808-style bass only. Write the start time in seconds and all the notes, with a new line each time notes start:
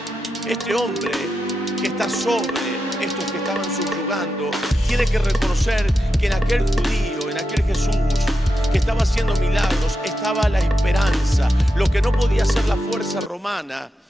4.71 D1
5.61 F1
5.96 D1
6.14 D1
7.57 D1
8.46 F1
8.82 D1
9.00 D1
10.43 G1
11.32 B1
11.68 G1
11.86 G1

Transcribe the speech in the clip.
Este hombre que está sobre estos que estaban subyugando, tiene que reconocer que en aquel judío, en aquel Jesús que estaba haciendo milagros, estaba la esperanza. Lo que no podía hacer la fuerza romana,